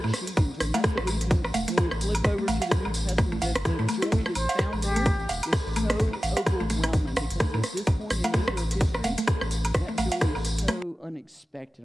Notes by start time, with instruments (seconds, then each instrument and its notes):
0.04 sub bass A2, synth arpeggio sound A3, tambourine, low woodblock
0.14 cross-stick, open hi-hat, tambourine
0.27 closed hi-hat, tambourine
0.37 sub bass A1, kick, closed hi-hat, tambourine, low woodblock
0.51 tambourine
0.60 sub bass A1, cross-stick, open hi-hat, tambourine, high woodblock
0.74 synth arpeggio sound A3, closed hi-hat, tambourine, cowbell, low woodblock
0.84 synth arpeggio sound A3, kick, cross-stick, closed hi-hat, tambourine
0.98 sub bass A1, cross-stick, tambourine
1.07 open hi-hat, tambourine, low woodblock
1.21 closed hi-hat, tambourine
1.31 kick, closed hi-hat, tambourine
1.44 cross-stick, tambourine, low woodblock
1.54 sub bass E1, synth arpeggio sound A3, open hi-hat, tambourine, cowbell
1.68 synth arpeggio sound A3, closed hi-hat, tambourine
1.78 kick, cross-stick, closed hi-hat, tambourine, low woodblock
1.91 sub bass A1, cross-stick, tambourine, high woodblock
2.01 open hi-hat, tambourine
2.15 closed hi-hat, low woodblock
2.24 sub bass A1, kick, cross-stick, closed hi-hat, tambourine
2.38 synth arpeggio sound A3, tambourine
2.48 sub bass A1, synth arpeggio sound A3, open hi-hat, tambourine, cowbell, low woodblock
2.62 closed hi-hat, tambourine, cowbell
2.71 kick, cross-stick, closed hi-hat, tambourine
2.85 sub bass A1, tambourine, low woodblock
2.94 open hi-hat, tambourine
3.09 closed hi-hat, tambourine
3.18 synth arpeggio sound A3, kick, cross-stick, closed hi-hat, tambourine, high woodblock, low woodblock
3.32 synth arpeggio sound A3, tambourine
3.42 sub bass A1, open hi-hat, tambourine, cowbell
3.55 sub bass G1, cross-stick, closed hi-hat, low woodblock
3.65 synth arpeggio sound E3, kick, cross-stick, closed hi-hat, tambourine
3.79 sub bass A2, synth arpeggio sound A3, tambourine
3.89 synth arpeggio sound A3, open hi-hat, tambourine, low woodblock
4.02 synth arpeggio sound E4, cross-stick, closed hi-hat, tambourine
4.12 sub bass A1, synth arpeggio sound A3, kick, closed hi-hat, tambourine
4.26 synth arpeggio sound A3, cross-stick, tambourine, high woodblock
4.35 sub bass A1, flute C5, open hi-hat, tambourine, low woodblock
4.49 closed hi-hat, tambourine, cowbell
4.59 kick, cross-stick, closed hi-hat, tambourine
4.73 sub bass A1, tambourine, low woodblock
4.82 flute G4, open hi-hat, tambourine
4.96 synth arpeggio sound A3, closed hi-hat, tambourine
5.05 synth arpeggio sound A3, kick, cross-stick, closed hi-hat, tambourine, low woodblock
5.20 tambourine
5.29 sub bass E1, open hi-hat, tambourine, cowbell
5.43 closed hi-hat, tambourine, low woodblock
5.53 kick, cross-stick, closed hi-hat, tambourine, high woodblock
5.66 sub bass A1, tambourine
5.76 synth arpeggio sound A3, open hi-hat, tambourine, low woodblock
5.90 synth arpeggio sound A3, cross-stick, closed hi-hat, tambourine
6.00 sub bass A1, kick, closed hi-hat, tambourine
6.13 tambourine, low woodblock
6.23 sub bass A1, open hi-hat, tambourine, cowbell
6.36 cross-stick, closed hi-hat, tambourine, cowbell
6.46 kick, cross-stick, closed hi-hat, tambourine, low woodblock
6.60 sub bass A1, synth arpeggio sound A3, tambourine
6.70 synth arpeggio sound A3, open hi-hat, tambourine
6.84 cross-stick, closed hi-hat, tambourine, high woodblock, low woodblock
6.93 kick, closed hi-hat, tambourine
7.07 tambourine
7.16 sub bass A1, cross-stick, open hi-hat, tambourine, cowbell, low woodblock
7.30 sub bass G1, closed hi-hat, tambourine
7.40 synth arpeggio sound A3, kick, cross-stick, closed hi-hat, tambourine
7.54 sub bass A2, synth arpeggio sound A3, tambourine, low woodblock
7.63 cross-stick, open hi-hat, tambourine
7.77 closed hi-hat, tambourine
7.87 sub bass A1, kick, closed hi-hat, tambourine, low woodblock
8.01 tambourine
8.10 sub bass A1, cross-stick, open hi-hat, tambourine, high woodblock
8.24 synth arpeggio sound A3, closed hi-hat, tambourine, cowbell, low woodblock
8.34 synth arpeggio sound A3, kick, cross-stick, closed hi-hat, tambourine
8.48 sub bass A1, cross-stick, tambourine
8.57 open hi-hat, tambourine, low woodblock
8.71 closed hi-hat, tambourine
8.80 kick, closed hi-hat, tambourine
8.94 cross-stick, tambourine, low woodblock
9.04 sub bass E1, synth arpeggio sound A3, open hi-hat, tambourine, cowbell
9.18 synth arpeggio sound A3, closed hi-hat, tambourine
9.28 kick, cross-stick, closed hi-hat, tambourine, low woodblock
9.41 sub bass A1, cross-stick, tambourine, high woodblock
9.51 open hi-hat, tambourine
9.64 closed hi-hat, tambourine, low woodblock
9.74 sub bass A1, kick, cross-stick, closed hi-hat, tambourine
9.88 synth arpeggio sound A3, tambourine
9.98 sub bass A1, synth arpeggio sound A3, open hi-hat, tambourine, cowbell, low woodblock
10.12 closed hi-hat, tambourine, cowbell
10.21 kick, cross-stick, closed hi-hat, tambourine
10.35 sub bass A1, tambourine, low woodblock
10.45 open hi-hat, tambourine
10.58 closed hi-hat, tambourine
10.68 synth arpeggio sound A3, cross-stick, closed hi-hat, tambourine, high woodblock, low woodblock